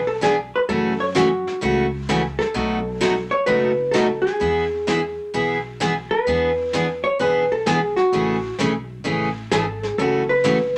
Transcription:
0.00 0.51 B1 medium
0.07 0.12 A4 medium
0.21 0.34 E3 medium
0.21 0.34 B3 medium
0.21 0.35 D4 medium
0.21 0.35 G#4 medium
0.21 0.31 G#4 medium
0.21 snare medium
0.21 hi-hat pedal medium
0.56 0.61 B4 medium
0.69 1.43 F#2 medium
0.69 0.92 C#3 medium
0.69 0.92 E3 medium
0.69 0.92 A3 medium
0.69 0.92 C#4 medium
0.69 0.92 F#4 medium
0.69 1.01 A4 medium
0.69 brush sweep soft
1.00 1.05 C#5 medium
1.15 1.27 C#3 medium
1.15 1.27 E3 medium
1.15 1.28 A3 medium
1.15 1.28 C#4 medium
1.15 1.59 F#4 medium
1.15 1.28 F#4 medium
1.15 snare medium
1.15 hi-hat pedal medium
1.47 snare soft
1.61 2.36 C#2 medium
1.61 1.84 C#3 medium
1.61 1.85 E3 medium
1.61 1.85 A3 medium
1.61 1.85 C#4 medium
1.61 1.85 F#4 medium
1.61 brush sweep soft
2.09 2.21 C#3 medium
2.09 2.21 E3 medium
2.09 2.21 A3 medium
2.09 2.21 C#4 medium
2.09 2.21 F#4 medium
2.09 snare medium
2.09 hi-hat pedal soft
2.39 3.28 A4 medium
2.39 snare soft
2.54 3.29 B1 medium
2.54 2.78 B2 medium
2.54 2.77 F#3 medium
2.54 2.78 A3 medium
2.54 2.78 D#4 medium
2.54 2.78 F#4 medium
2.54 brush sweep soft
3.01 3.13 B2 medium
3.01 3.13 F#3 medium
3.01 3.13 A3 medium
3.01 3.13 D#4 medium
3.01 3.13 F#4 medium
3.01 snare medium
3.01 hi-hat pedal medium
3.31 3.46 C#5 medium
3.46 4.22 F#1 medium
3.46 3.70 B2 medium
3.46 3.70 F#3 medium
3.46 3.70 A3 medium
3.46 3.70 D#4 medium
3.46 3.71 F#4 medium
3.46 3.95 B4 loud
3.46 brush sweep soft
3.91 4.06 B2 medium
3.91 4.06 F#3 medium
3.91 4.06 A3 medium
3.91 4.06 D#4 medium
3.91 4.06 F#4 medium
3.91 4.21 A4 medium
3.91 snare medium
3.91 hi-hat pedal soft
4.22 5.74 G#4 medium
4.27 snare soft
4.40 5.15 E2 medium
4.40 4.63 E3 medium
4.40 4.64 B3 medium
4.40 4.64 E4 medium
4.40 4.64 G#4 medium
4.40 brush sweep soft
4.87 4.99 E3 medium
4.87 4.99 B3 medium
4.87 4.99 E4 medium
4.87 5.00 G#4 medium
4.87 snare medium
4.87 hi-hat pedal medium
5.34 6.08 B1 medium
5.34 5.56 E3 medium
5.34 5.57 B3 medium
5.34 5.57 E4 medium
5.34 5.57 G#4 medium
5.34 brush sweep soft
5.80 5.92 E3 medium
5.80 5.92 B3 medium
5.80 5.93 E4 medium
5.80 5.93 G#4 medium
5.80 snare medium
5.80 hi-hat pedal soft
6.11 7.03 B4 medium
6.27 7.01 E2 medium
6.27 6.49 E3 medium
6.27 6.50 B3 medium
6.27 6.50 D4 medium
6.27 6.50 G#4 medium
6.27 brush sweep soft
6.73 6.85 E3 medium
6.73 6.85 B3 medium
6.73 6.86 D4 medium
6.73 6.86 G#4 medium
6.73 snare medium
6.73 hi-hat pedal medium
7.04 7.19 C#5 medium
7.19 7.94 B1 medium
7.19 7.42 E3 medium
7.19 7.42 B3 medium
7.19 7.43 D4 medium
7.19 7.43 G#4 medium
7.19 7.52 B4 medium
7.19 brush sweep soft
7.52 7.66 A4 medium
7.66 7.78 E3 medium
7.66 7.78 B3 medium
7.66 7.78 D4 medium
7.66 7.95 G#4 medium
7.66 7.78 G#4 medium
7.66 snare medium
7.66 hi-hat pedal soft
7.96 8.54 F#4 medium
7.96 snare soft
8.12 8.49 A1 medium
8.12 8.35 C#3 soft
8.12 8.36 E3 medium
8.12 8.36 A3 medium
8.12 8.36 C#4 medium
8.12 8.36 G#4 medium
8.12 brush sweep soft
8.59 8.98 B1 medium
8.59 8.71 C#3 medium
8.59 8.71 E3 medium
8.59 8.71 A3 medium
8.59 8.71 C#4 medium
8.59 8.72 G#4 medium
8.59 snare medium
8.59 hi-hat pedal soft
9.04 9.45 A1 medium
9.04 9.27 C#3 medium
9.04 9.28 E3 medium
9.04 9.28 A3 medium
9.04 9.28 C#4 medium
9.04 9.28 G#4 medium
9.04 brush sweep soft
9.51 9.91 G#1 medium
9.51 9.63 C#3 medium
9.51 9.64 E3 medium
9.51 9.64 A3 medium
9.51 9.64 C#4 medium
9.51 9.64 G#4 medium
9.51 9.94 A4 medium
9.51 snare medium
9.51 hi-hat pedal medium
9.83 snare soft
9.98 10.72 F#1 medium
9.98 10.21 C#3 soft
9.98 10.22 E3 medium
9.98 10.22 A3 medium
9.98 10.22 C#4 medium
9.98 10.22 F#4 medium
9.98 10.27 A4 medium
9.98 brush sweep medium
10.29 10.77 B4 loud
10.44 10.56 C#3 medium
10.44 10.56 E3 medium
10.44 10.56 A3 medium
10.44 10.56 C#4 medium
10.44 10.57 F#4 medium
10.44 snare medium
10.44 hi-hat pedal medium

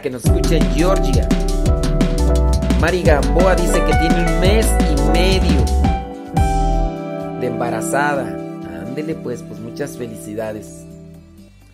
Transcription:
0.24 0.77 E1 loud
0.24 0.76 E3 medium
0.24 1.64 E3 medium
0.24 1.64 G3 medium
0.24 0.76 D4 medium
0.24 2.85 D4 medium
0.24 0.77 F#4 medium
0.24 0.77 G4 medium
0.24 kick loud
0.24 closed hi-hat loud
0.29 0.78 E5 loud
0.44 snare medium
0.44 closed hi-hat medium
0.44 tambourine medium
0.61 snare loud
0.61 closed hi-hat loud
0.70 snare soft
0.77 1.65 D1 medium
0.77 0.84 E3 medium
0.77 0.85 D4 medium
0.77 0.86 F#4 medium
0.77 0.86 G4 medium
0.77 0.86 G5 medium
0.77 open hi-hat medium
0.77 tambourine medium
0.85 1.63 E3 medium
0.85 1.63 D4 medium
0.85 1.64 F#4 medium
0.85 1.64 G4 medium
0.85 closed hi-hat soft
0.90 1.65 E5 loud
0.96 closed hi-hat medium
1.13 kick loud
1.13 closed hi-hat medium
1.13 tambourine medium
1.23 closed hi-hat soft
1.31 snare loud
1.31 closed hi-hat loud
1.40 closed hi-hat soft
1.40 tambourine soft
1.48 open hi-hat medium
1.48 tambourine medium
1.64 1.82 D1 loud
1.64 2.15 D3 medium
1.64 2.87 F#3 medium
1.64 2.16 D4 medium
1.64 2.16 F#4 medium
1.64 5.81 B4 medium
1.64 2.17 B4 medium
1.64 kick loud
1.64 closed hi-hat loud
1.68 2.18 E5 loud
1.83 2.17 D1 loud
1.83 snare medium
1.83 closed hi-hat medium
1.83 tambourine medium
2.01 snare loud
2.01 closed hi-hat medium
2.10 snare soft
2.17 2.87 B1 medium
2.17 2.24 D3 medium
2.17 2.25 D4 medium
2.17 2.25 F#4 medium
2.17 2.26 B4 medium
2.17 2.26 A5 medium
2.17 open hi-hat medium
2.17 tambourine medium
2.25 2.86 D3 medium
2.25 2.86 D4 medium
2.25 2.87 F#4 medium
2.25 2.88 B4 medium
2.25 closed hi-hat soft
2.30 2.88 E5 loud
2.35 closed hi-hat loud
2.53 kick medium
2.53 closed hi-hat medium
2.53 tambourine medium
2.62 snare soft
2.62 closed hi-hat soft
2.70 snare loud
2.70 closed hi-hat loud
2.79 kick loud
2.79 closed hi-hat soft
2.79 tambourine soft
2.88 4.44 A3 medium
2.88 5.82 F#5 medium
2.88 open hi-hat medium
2.88 tambourine medium
3.03 3.21 G1 loud
3.03 3.55 G3 loud
3.03 3.55 D4 medium
3.03 3.56 A4 medium
3.03 3.57 B4 medium
3.03 kick loud
3.03 closed hi-hat medium
3.08 3.57 F#5 loud
3.23 3.57 G1 loud
3.23 snare medium
3.23 closed hi-hat medium
3.23 tambourine medium
3.39 3.76 E5 loud
3.39 snare loud
3.39 closed hi-hat medium
3.50 snare soft
3.57 4.44 D1 loud
3.57 3.64 G3 medium
3.57 3.65 D4 medium
3.57 3.65 A4 medium
3.57 3.65 B4 medium
3.57 3.66 A5 medium
3.57 open hi-hat medium
3.57 tambourine medium
3.65 4.42 G3 loud
3.65 4.43 D4 medium
3.65 4.43 A4 medium
3.65 4.44 B4 medium
3.65 closed hi-hat soft
3.70 4.44 F#5 loud
3.74 3.93 D5 loud
3.74 closed hi-hat medium
3.91 4.28 F#5 loud
3.91 kick loud
3.91 closed hi-hat medium
3.91 tambourine medium
4.02 closed hi-hat soft
4.10 snare loud
4.10 closed hi-hat medium
4.20 closed hi-hat soft
4.20 tambourine soft
4.26 5.45 E5 loud
4.26 open hi-hat medium
4.26 tambourine medium
4.43 4.61 A1 loud
4.43 5.83 G3 medium
4.43 4.94 A3 medium
4.43 5.83 C#4 medium
4.43 4.95 E4 medium
4.43 4.95 G4 medium
4.43 4.96 B4 medium
4.43 4.96 C#5 medium
4.43 kick loud
4.43 closed hi-hat medium
4.48 4.97 F#5 loud
4.62 4.96 A1 loud
4.62 snare soft
4.62 closed hi-hat medium
4.62 tambourine medium
4.80 snare loud
4.80 closed hi-hat medium
4.89 snare soft
4.89 closed hi-hat soft
4.96 5.41 G1 loud
4.96 5.03 A3 medium
4.96 5.04 E4 medium
4.96 5.04 G4 medium
4.96 5.05 B4 medium
4.96 5.05 C#5 medium
4.96 5.05 A5 medium
4.96 open hi-hat medium
4.96 tambourine medium
5.04 5.81 A3 medium
5.04 5.82 E4 medium
5.04 5.82 G4 medium
5.04 5.83 B4 medium
5.04 5.83 C#5 medium
5.04 closed hi-hat soft
5.09 5.84 F#5 loud
5.14 closed hi-hat medium
5.32 kick medium
5.32 closed hi-hat medium
5.32 tambourine medium
5.41 5.49 C#2 medium
5.41 snare soft
5.41 closed hi-hat soft
5.49 5.83 C#2 medium
5.49 snare loud
5.49 closed hi-hat medium
5.59 kick loud
5.59 closed hi-hat soft
5.59 tambourine soft
5.67 open hi-hat medium
5.67 tambourine medium
5.81 5.95 E1 loud
5.81 5.93 E3 medium
5.81 9.39 G3 medium
5.81 5.94 D4 medium
5.81 9.39 E4 medium
5.81 5.95 F#4 medium
5.81 9.39 D5 medium
5.81 5.95 G5 medium
5.81 kick loud
5.81 snare medium
5.86 5.96 G4 medium
5.86 5.97 E5 loud
6.33 6.86 E1 loud
6.33 10.08 E3 medium
6.33 10.09 D4 medium
6.33 10.10 E4 medium
6.33 10.09 G5 medium
6.33 kick loud
6.33 crash medium
6.39 10.11 G4 medium
6.39 10.12 E5 medium

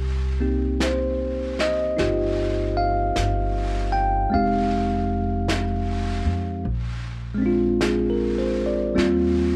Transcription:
0.00 1.95 C2 medium
0.00 0.42 G4 soft
0.40 4.32 A#3 soft
0.40 4.31 C4 soft
0.40 1.96 D#4 soft
0.40 1.99 G4 soft
0.80 1.62 C5 medium
0.80 brush sweep soft
0.80 snare soft
0.80 hi-hat pedal soft
1.59 2.73 D#5 medium
1.59 snare soft
1.97 3.12 G1 medium
1.97 4.31 D#4 soft
1.97 4.32 F4 soft
1.97 4.33 G4 soft
1.97 brush sweep soft
1.97 snare soft
2.77 3.97 F5 medium
3.16 4.29 G1 medium
3.16 brush sweep soft
3.16 snare soft
3.16 hi-hat pedal soft
3.92 4.33 G5 medium
4.30 6.63 G#3 soft
4.30 6.64 C4 soft
4.30 6.65 D#4 soft
4.30 brush sweep soft
4.34 6.22 F1 medium
4.34 6.66 G4 soft
4.34 5.45 F5 medium
5.48 brush sweep soft
5.48 snare soft
5.48 hi-hat pedal soft
6.26 6.62 F2 medium
6.65 8.93 A#1 medium
6.65 brush sweep soft
7.34 8.93 G#3 soft
7.34 8.94 C4 soft
7.42 8.97 D4 soft
7.46 8.95 F4 medium
7.81 8.34 G#4 soft
7.81 brush sweep soft
7.81 snare soft
7.81 hi-hat pedal soft
8.10 8.59 A#4 soft
8.38 8.75 C5 soft
8.66 9.07 D5 soft
8.95 9.55 D#2 medium
8.95 9.55 G3 soft
8.95 9.55 A#3 soft
8.95 9.55 C4 soft
8.95 9.55 F4 soft
8.95 brush sweep soft
8.95 snare soft

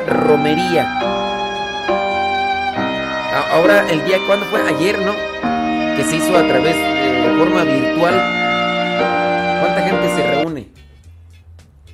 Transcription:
0.00 0.12 G#3 soft
0.00 0.12 F4 soft
0.00 0.12 D5 soft
0.09 0.98 B1 soft
0.09 1.01 G5 medium
1.00 1.84 G3 soft
1.00 1.67 G3 soft
1.00 1.84 F4 soft
1.00 1.66 F4 soft
1.00 1.84 D5 soft
1.00 1.89 G#5 medium
1.87 2.72 G3 soft
1.87 2.54 G3 soft
1.87 2.72 F4 soft
1.87 2.55 F4 soft
1.87 2.72 D5 soft
1.87 2.76 G5 medium
2.76 3.61 C2 soft
2.76 4.10 D#5 medium
3.64 4.51 G3 soft
3.64 4.33 G3 soft
3.64 4.51 D#4 soft
3.64 4.33 D#4 medium
3.64 4.51 C5 soft
4.08 4.56 D5 medium
4.54 5.39 G3 soft
4.54 5.22 G3 soft
4.54 5.39 D#4 soft
4.54 5.22 D#4 soft
4.54 5.39 C5 soft
4.54 5.42 D#5 medium
5.43 6.31 D#2 medium
5.43 8.13 G3 medium
5.43 8.07 D#4 soft
5.43 6.36 D#5 medium
6.33 7.19 G3 soft
6.33 7.19 D#4 soft
6.33 7.20 A#4 soft
6.33 7.24 F5 medium
7.23 8.06 G3 soft
7.23 8.06 D#4 soft
7.23 8.07 A#4 soft
7.23 8.10 D#5 medium
8.09 8.96 A#1 medium
8.09 10.44 F3 medium
8.09 10.44 D4 medium
8.09 9.01 F5 medium
8.99 9.87 F3 soft
8.99 9.87 D4 soft
8.99 9.87 A#4 soft
8.99 9.92 G5 medium
9.91 10.44 F3 soft
9.91 10.44 D4 soft
9.91 10.44 A#4 soft
9.91 10.44 F5 medium

